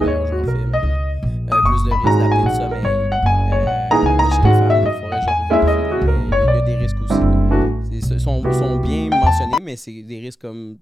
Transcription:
0.03 D#2
0.07 C#5
0.32 F#4
0.43 B1
0.48 A#4
0.73 D#5
0.83 C#2
1.23 A#1
1.52 D#6
1.63 F#1 C#6
1.91 B5
2.03 G#1 D#3 G#3 C#4 F#4 A#5
2.32 G#5
2.43 A#1 F#5
2.71 A#4
2.83 G1 C#5
3.12 F#5
3.23 F#1 G#5
3.52 C#5
3.63 A#1
3.67 F#5
3.91 E3 A#3 D#4 G#4 A#5
4.03 C#2 G#5
4.19 A#5
4.31 G#5
4.42 G#2 D#3 G#3 C#4 F#4 F#5
4.70 E5
4.83 F#2 D#5
5.12 F#5
5.22 E2
5.28 G#5
5.50 G#3 A#3 C#4 E4 E5
5.62 D#2
5.68 D#5
5.91 F#4
6.02 C#2
6.08 A#4
6.16 A#1
6.28 F#1 C#5
6.42 B1
6.48 D5
6.81 G1
7.10 D3 G3 C4 E4
7.21 F#1
7.51 E3 A3 D4 F#4
7.62 A1
8.02 B1
8.43 C2 B3 E4 F#4 G4
8.83 D2
9.12 G5
9.23 E2 A5
9.51 B5, muted upright bass stroke

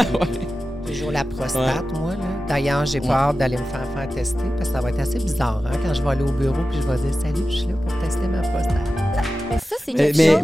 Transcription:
0.03 G1 A#3 D4 F4 G4 D5, shaker
0.07 D5
0.33 shaker
0.49 shaker
0.60 shaker
0.86 F4, shaker
1.02 shaker
1.14 shaker
1.37 A#3 D4 F4 G4, shaker
1.42 D5
1.56 shaker
1.67 F4 A#4, shaker
1.95 shaker
2.10 shaker
2.19 A#3 D4 F4 G4, shaker
2.23 D5
2.48 F4, shaker
2.64 shaker
2.76 shaker
3.03 shaker
3.18 shaker
3.29 F4, shaker
3.54 A#3 D4 F4 G4 D5, shaker
3.73 shaker
3.84 shaker
4.10 A#1 F4, shaker
4.27 shaker
4.35 A#3 D4 F4 A4, shaker
4.39 D5
4.65 shaker
4.81 shaker
4.91 F4, shaker
5.19 shaker
5.35 shaker
5.46 shaker
5.70 A#3 D4 F4 A4, shaker
5.74 D5
5.89 shaker
6.00 shaker
6.27 shaker
6.43 shaker
6.51 A#3 D4 F4 A4, shaker
6.55 D5
6.81 shaker
6.97 shaker
7.08 shaker
7.34 F4, shaker
7.51 shaker
7.63 shaker
7.86 A#3 D4 F4 A4, shaker
7.91 D5
8.05 shaker
8.16 F4, shaker
8.42 F4 F5, shaker
8.59 shaker
8.67 G1 A#3 D4 F4 G4, kick, closed hi-hat, shaker
8.71 D5
8.86 closed hi-hat, shaker
8.97 G2 G5, shaker
9.12 G1, shaker
9.24 clap, closed hi-hat, shaker
9.39 closed hi-hat
9.51 G1 F4 F5, kick, shaker

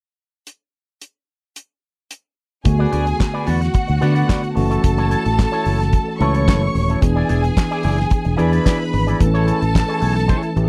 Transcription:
0.47 closed hi-hat
1.02 closed hi-hat
1.56 closed hi-hat
2.11 closed hi-hat
2.65 D2 D3 A3 B3 F#4 G#4 G#5, muted clean electric guitar stroke, kick, closed hi-hat
2.79 F#4 B4 D5
2.91 D2 F#4 B4 D5, closed hi-hat
3.07 muted clean electric guitar stroke, closed hi-hat
3.19 muted clean electric guitar stroke, kick, snare, clap, closed hi-hat
3.34 F#4 B4 D5
3.46 E2 F#4 B4 D5 F#5, open hi-hat
3.61 muted clean electric guitar stroke, snare, closed hi-hat
3.74 muted clean electric guitar stroke, kick, closed hi-hat
3.88 D2, muted clean electric guitar stroke, closed hi-hat
4.01 D3 A3 B3 F#4 B4 D5, closed hi-hat
4.15 F#4 B4 D5, closed hi-hat
4.28 F#4 B4 D5, kick, snare, clap, closed hi-hat
4.43 muted clean electric guitar stroke, closed hi-hat
4.55 F#1 E3 A3 C#4 F#4 A4 A5, muted clean electric guitar stroke, open hi-hat
4.69 E4 A4 C#5, closed hi-hat
4.83 F#1, muted clean electric guitar stroke, kick, closed hi-hat
4.98 E4 A4 C#5, closed hi-hat
5.10 E4 A4 C#5, closed hi-hat
5.25 A1, muted clean electric guitar stroke, closed hi-hat
5.38 muted clean electric guitar stroke, kick, snare, clap, closed hi-hat
5.52 E4 A4 C#5, closed hi-hat
5.65 F#1 E4 A4 C#5, open hi-hat
5.80 muted clean electric guitar stroke, snare, closed hi-hat
5.93 muted clean electric guitar stroke, kick, closed hi-hat
6.08 muted clean electric guitar stroke
6.20 C#2 E3 A3 C#4 E4 A4 C#5 C#6, closed hi-hat
6.35 E4 A4 C#5, closed hi-hat
6.47 F#1 E4 A4 C#5, kick, snare, clap, closed hi-hat
6.62 muted clean electric guitar stroke
6.75 D#1, muted clean electric guitar stroke, open hi-hat
6.89 E4 A4 C#5, closed hi-hat
7.01 E1 E3 B3 D4 G#4 G#5, muted clean electric guitar stroke, kick, closed hi-hat
7.16 E4 G#4 D5
7.29 E1 E4 G#4 D5, closed hi-hat
7.44 muted clean electric guitar stroke, closed hi-hat
7.57 muted clean electric guitar stroke, kick, snare, clap, closed hi-hat
7.71 E4 G#4 D5, closed hi-hat
7.83 F#1 E4 G#4 D5, open hi-hat
7.98 muted clean electric guitar stroke, snare, closed hi-hat
8.10 muted clean electric guitar stroke, kick, closed hi-hat
8.25 E1, muted clean electric guitar stroke, closed hi-hat
8.37 E2 E3 B3 D4 E4 G#4 B4 D5 B5, closed hi-hat
8.52 E4 G#4 D5, closed hi-hat
8.65 E4 G#4 D5, kick, snare, clap, closed hi-hat
8.80 muted clean electric guitar stroke
8.93 G#1, muted clean electric guitar stroke, open hi-hat
9.07 E4 G#4 D5, closed hi-hat
9.19 A1 E3 A3 B3 A4 A5, muted clean electric guitar stroke, kick, closed hi-hat
9.27 C#4
9.34 E4 G#4 C#5, closed hi-hat
9.47 E4 G#4 C#5, closed hi-hat
9.62 A1, muted clean electric guitar stroke, closed hi-hat
9.74 muted clean electric guitar stroke, kick, snare, clap, closed hi-hat
9.88 E4 G#4 C#5, closed hi-hat
10.01 B1 E4 G#4 C#5, open hi-hat
10.16 muted clean electric guitar stroke, snare, closed hi-hat
10.28 E4 G#4 C#5, kick, closed hi-hat
10.43 muted clean electric guitar stroke, closed hi-hat
10.56 A1 E3 A3 C#4 G4, muted clean electric guitar stroke, closed hi-hat
10.64 G#4

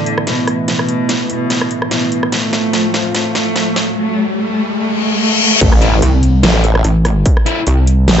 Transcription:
Already playing: A2 E3 B3 E4, riser
0.06 closed hi-hat
0.18 cross-stick
0.27 B2, snare, closed hi-hat
0.47 cross-stick, closed hi-hat
0.68 B2, snare, closed hi-hat
0.79 cross-stick
0.89 closed hi-hat
1.09 snare, closed hi-hat
1.30 B2, closed hi-hat
1.50 snare, closed hi-hat
1.61 cross-stick
1.71 closed hi-hat
1.82 cross-stick
1.91 B2, snare, closed hi-hat
2.12 closed hi-hat
2.23 cross-stick
2.32 A2 F3 A3 C4 F4, snare, closed hi-hat
2.53 snare, closed hi-hat
2.73 snare, closed hi-hat
2.94 snare, closed hi-hat
3.15 A3, snare, closed hi-hat
3.35 snare, closed hi-hat
3.56 snare, closed hi-hat
3.76 snare, closed hi-hat
3.97 A3
4.38 A3
4.79 A3, reverse cymbal
5.00 A3
5.20 A3
5.41 A3
5.61 A1, kick, closed hi-hat, crash, impact
5.72 cross-stick
5.82 E4 A4 C5, closed hi-hat
6.02 C2, closed hi-hat
6.23 closed hi-hat
6.43 A1 E4 A4 C5, snare, closed hi-hat
6.64 closed hi-hat
6.75 cross-stick
6.84 A1, closed hi-hat
7.05 cross-stick, closed hi-hat
7.26 kick, closed hi-hat
7.37 cross-stick
7.46 E4 A4 C5, closed hi-hat
7.67 C2, closed hi-hat
7.87 closed hi-hat
8.08 A1, snare, closed hi-hat

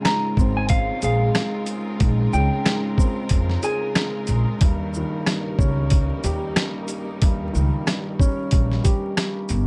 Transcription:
Already playing: G#2 C#3 G#3 C4 F4 A#4
0.05 G#2 A#5, cross-stick, snare, closed hi-hat
0.37 G#1 C4, kick, shaker
0.57 G#5
0.69 F5, kick, closed hi-hat
1.02 A#1 G#4 F5, closed hi-hat, shaker
1.35 cross-stick, snare, closed hi-hat
1.66 closed hi-hat, shaker
1.99 A#1 G#2, kick, closed hi-hat
2.33 C#2 C#3 G5, shaker
2.66 G#2, cross-stick, snare, closed hi-hat
2.97 C4, kick, shaker
3.29 F2, kick, closed hi-hat
3.50 snare
3.63 G#4 G#5, closed hi-hat, shaker
3.95 cross-stick, snare, closed hi-hat
4.27 A#1, closed hi-hat, shaker
4.61 D#2 G2 G3 A#3 D#4, kick, closed hi-hat
4.94 D#3, shaker
5.26 G2, cross-stick, snare, closed hi-hat
5.59 C#2 C#4, kick, shaker
5.90 kick, closed hi-hat
6.24 D#2 G4, closed hi-hat, shaker
6.56 cross-stick, snare, closed hi-hat
6.88 closed hi-hat, shaker
7.22 D#2 G2, kick, closed hi-hat
7.53 C#2 D#3, shaker
7.87 G2, cross-stick, snare, closed hi-hat
8.20 C#4, kick, shaker
8.51 A#1, kick, closed hi-hat
8.72 snare
8.84 G4, kick, closed hi-hat, shaker
9.17 cross-stick, snare, closed hi-hat
9.49 G1, closed hi-hat, shaker

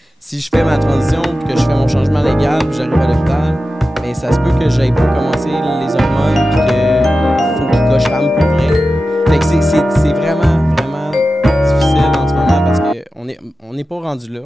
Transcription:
0.53 G#1 D#3 A#3 C4 D4, cajon bass
0.58 G4
0.89 cajon slap
1.09 cajon bass
1.24 cajon slap
1.45 muted fretless electric bass stroke
1.55 A#1 D#3 A#3 C4 D4, cajon slap
1.60 G4
1.90 G1, cajon slap
2.22 D#3 A#3, cajon slap
2.26 G#1 C4 D4 G#4
2.60 cajon slap
2.92 D#2 F3 A#3 D4 D#4, cajon slap
2.96 G4
3.13 cajon bass
3.26 cajon bass
3.61 cajon slap
3.81 cajon bass
3.96 cajon slap
4.17 muted fretless electric bass stroke
4.28 C2 F3 A#3 D4 D#4, cajon slap
4.32 A#4
4.50 cajon bass
4.62 A#1, cajon slap
4.96 D2 F3 A#3 D4 D#4, cajon bass
5.01 F#4
5.07 G4
5.33 G4 D#5, cajon slap
5.53 A#4 G5
5.64 F5, cajon slap
5.87 F4 D5
5.99 G#1 G3 C4 D4 D#4, cajon bass
6.03 A#4
6.33 C3 A#3 D#4 F5, cajon slap
6.53 G3 A#3 C4 D#4 D#5, cajon bass
6.58 A#4
6.68 cajon slap
6.87 G2 D#3 C4
7.01 D#2 G3 C4 D4 D#4 G5
7.05 C5
7.22 G2 D#3 C4
7.35 F5, cajon slap
7.58 muted fretless electric bass stroke
7.68 G3 A#3 C4, cajon slap
7.72 A#1 D#4 A#4 D#5
8.05 D5, cajon slap
8.37 D#2 G3 D4 D#4 F4, cajon slap
8.41 A#4 C5
8.59 cajon bass
8.68 A4, cajon bass
8.75 A#4
9.07 cajon slap
9.26 D#2 G3 D4 D#4 F4, cajon bass
9.30 A#4
9.41 D5, cajon slap
9.73 G3 D4 D#4 F4, muted fretless electric bass stroke, cajon slap
9.78 A#4
9.95 D2, cajon bass
10.08 cajon slap
10.43 D#2, cajon bass
10.78 cajon slap
11.10 C5, cajon slap
11.44 C#2 G#3 C#4 D#4 F4, cajon bass
11.48 A#4 C#5
11.78 D#3 C4 D#4 G5, cajon slap
11.98 G#3 C#4 D#4 F4, cajon bass
12.03 A#4
12.13 cajon slap
12.33 A#2 G#3 C#4
12.46 F2 G#3 C#4 D#4 F4 F5
12.51 A#4
12.67 A#2 G#3 D#4
12.81 cajon slap

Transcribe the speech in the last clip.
Si je fais ma transition puis que je fais mon changement légal puis j'arrive à l'hôpital, ben ça se peut que j'aille pas commencer les hormones puis qu'il faut qu'il coche femme pour vrai. Fait que c'est- c'est c'est vraiment, vraiment difficile en ce moment parce qu'on n'est on n'est pas rendu là.